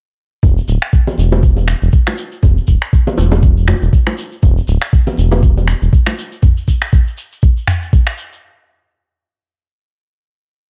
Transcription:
0.43 0.60 E1 loud
0.43 kick loud
0.43 mid tom medium
0.43 low bongo medium
0.43 shekere medium
0.58 shekere soft
0.68 0.77 D1 loud
0.68 open hi-hat loud
0.68 shekere medium
0.82 finger snap loud
0.82 shekere soft
0.93 kick loud
0.93 shekere medium
1.07 low bongo medium
1.07 shekere soft
1.18 1.74 E1 medium
1.18 open hi-hat loud
1.18 shekere loud
1.32 high bongo medium
1.32 low bongo medium
1.32 shekere soft
1.43 kick loud
1.43 shekere medium
1.57 low bongo medium
1.57 shekere soft
1.68 finger snap medium
1.68 open hi-hat medium
1.68 shekere medium
1.82 1.89 E1 loud
1.82 shekere soft
1.92 kick loud
1.92 shekere soft
2.07 finger snap medium
2.07 high bongo medium
2.07 shekere soft
2.18 open hi-hat medium
2.18 shekere medium
2.32 shekere soft
2.43 2.60 E1 loud
2.43 kick loud
2.43 mid tom medium
2.43 low bongo medium
2.43 shekere medium
2.57 shekere soft
2.67 2.77 D1 loud
2.67 kick medium
2.67 open hi-hat medium
2.67 shekere loud
2.82 finger snap loud
2.82 shekere soft
2.93 kick loud
2.93 shekere medium
3.07 low bongo loud
3.07 shekere soft
3.18 3.74 E1 medium
3.18 open hi-hat loud
3.18 high bongo medium
3.18 shekere medium
3.31 high bongo medium
3.31 low bongo loud
3.31 shekere soft
3.42 kick loud
3.42 shekere medium
3.57 shekere soft
3.68 finger snap medium
3.68 mid tom medium
3.68 open hi-hat medium
3.68 high bongo medium
3.68 shekere medium
3.82 3.89 E1 loud
3.82 shekere soft
3.93 kick loud
3.93 shekere medium
4.07 finger snap loud
4.07 high bongo medium
4.07 shekere soft
4.17 open hi-hat medium
4.17 shekere medium
4.32 shekere soft
4.43 4.60 E1 loud
4.43 kick loud
4.43 mid tom medium
4.43 low bongo medium
4.43 shekere medium
4.57 shekere soft
4.67 4.77 D1 loud
4.67 open hi-hat medium
4.67 shekere medium
4.82 finger snap loud
4.82 shekere soft
4.93 kick loud
4.93 shekere medium
5.07 low bongo loud
5.07 shekere soft
5.17 5.74 E1 medium
5.17 open hi-hat medium
5.17 shekere loud
5.32 high bongo medium
5.32 low bongo loud
5.32 shekere soft
5.43 kick loud
5.43 shekere medium
5.57 low bongo medium
5.57 shekere soft
5.68 finger snap loud
5.68 open hi-hat medium
5.68 shekere medium
5.82 5.89 E1 loud
5.82 shekere soft
5.93 kick loud
5.93 shekere medium
6.06 finger snap loud
6.06 high bongo medium
6.06 shekere soft
6.18 open hi-hat loud
6.18 shekere medium
6.32 shekere soft
6.42 kick loud
6.42 mid tom medium
6.42 shekere medium
6.57 shekere soft
6.68 kick medium
6.68 open hi-hat medium
6.68 shekere loud
6.81 finger snap loud
6.81 shekere soft
6.93 kick loud
6.93 shekere medium
7.07 shekere soft
7.18 open hi-hat medium
7.18 shekere loud
7.32 shekere soft
7.42 kick loud
7.42 shekere medium
7.57 shekere soft
7.68 finger snap loud
7.68 mid tom medium
7.68 open hi-hat medium
7.68 shekere medium
7.82 shekere soft
7.93 kick loud
7.93 shekere medium
8.06 finger snap loud
8.06 shekere soft
8.18 open hi-hat medium
8.18 shekere medium
8.32 shekere soft

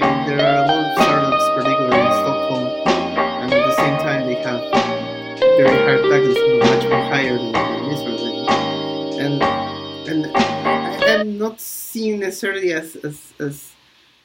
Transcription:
0.01 0.95 D#2 medium
0.01 0.21 D#3 medium
0.01 0.22 A#3 medium
0.01 3.74 C#4 medium
0.01 0.22 C#4 medium
0.01 3.74 D#4 medium
0.01 3.74 G4 medium
0.01 0.22 G4 medium
0.01 3.74 A#4 medium
0.01 kick medium
0.01 closed hi-hat medium
0.39 0.68 F5 medium
0.67 0.98 G5 medium
0.67 closed hi-hat soft
0.97 1.88 F2 medium
0.97 1.17 A#3 soft
0.97 1.17 C#4 soft
0.97 1.16 G4 soft
0.97 1.29 D#5 medium
0.97 snare medium
0.97 closed hi-hat medium
1.32 1.61 D#5 medium
1.60 closed hi-hat soft
1.65 1.93 D#5 medium
1.92 2.83 G2 medium
1.92 2.10 D#3 medium
1.92 2.10 A#3 medium
1.92 2.10 C#4 medium
1.92 2.10 G4 medium
1.92 3.14 D#5 medium
1.92 kick loud
1.92 closed hi-hat medium
2.54 closed hi-hat medium
2.85 3.76 F2 medium
2.85 3.05 A#3 soft
2.85 3.05 C#4 soft
2.85 3.04 G4 soft
2.85 snare medium
2.85 closed hi-hat medium
3.16 3.35 D#3 medium
3.16 3.35 A#3 medium
3.16 3.36 C#4 medium
3.16 3.36 G4 medium
3.48 4.77 D#5 medium
3.48 kick medium
3.48 closed hi-hat medium
3.78 4.70 D#2 medium
3.78 3.97 D#3 medium
3.78 3.97 A#3 medium
3.78 3.97 C#4 medium
3.78 7.51 C#4 medium
3.78 7.51 D#4 medium
3.78 3.98 G4 medium
3.78 7.51 G4 medium
3.78 7.51 A#4 medium
3.78 kick medium
3.78 closed hi-hat medium
4.43 closed hi-hat medium
4.73 5.64 A#1 medium
4.73 4.93 A#3 soft
4.73 4.93 C#4 medium
4.73 4.92 G4 medium
4.73 5.33 C#5 medium
4.73 snare medium
4.73 closed hi-hat medium
5.37 closed hi-hat medium
5.42 5.69 C5 medium
5.65 6.59 C#2 medium
5.65 5.85 D#3 medium
5.65 5.85 A#3 medium
5.65 5.85 C#4 medium
5.65 5.85 G4 medium
5.65 kick loud
5.65 closed hi-hat medium
5.72 6.00 A#4 medium
6.04 6.31 G4 medium
6.30 closed hi-hat medium
6.36 6.93 A#4 medium
6.61 7.52 C2 medium
6.61 6.80 A#3 soft
6.61 6.80 C#4 soft
6.61 6.80 G4 soft
6.61 snare medium
6.61 closed hi-hat medium
6.91 7.10 D#3 soft
6.91 7.11 A#3 medium
6.91 7.10 C#4 medium
6.91 7.11 G4 medium
7.24 kick medium
7.24 closed hi-hat soft
7.53 8.46 A#1 medium
7.53 7.73 D#3 medium
7.53 7.73 A#3 medium
7.53 11.24 C#4 medium
7.53 7.74 C#4 medium
7.53 11.24 D#4 medium
7.53 11.24 G4 medium
7.53 7.74 G4 medium
7.53 11.24 A#4 medium
7.53 kick loud
7.53 closed hi-hat medium
8.18 closed hi-hat medium
8.48 9.40 G#1 medium
8.48 8.68 A#3 soft
8.48 8.67 C#4 medium
8.48 8.67 G4 medium
8.48 snare medium
8.48 closed hi-hat medium
9.11 closed hi-hat medium
9.41 10.34 G1 medium
9.41 9.60 D#3 medium
9.41 9.61 A#3 medium
9.41 9.61 C#4 medium
9.41 9.61 G4 medium
9.41 kick loud
9.41 closed hi-hat medium
10.05 closed hi-hat medium
10.35 11.24 G#1 medium
10.35 10.55 A#3 soft
10.35 10.55 C#4 soft
10.35 10.54 G4 medium
10.35 closed hi-hat medium
10.39 snare medium
10.65 10.85 D#3 medium
10.65 10.85 A#3 medium
10.65 10.86 C#4 medium
10.65 10.86 G4 medium
10.99 11.24 D#5 medium
10.99 kick medium
10.99 closed hi-hat medium

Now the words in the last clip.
I mean, there are a lot of startups, particularly in Stockholm, and at the same time they have very high taxes, much more higher than, than Israel, and and I, am not seen necessarily as as, as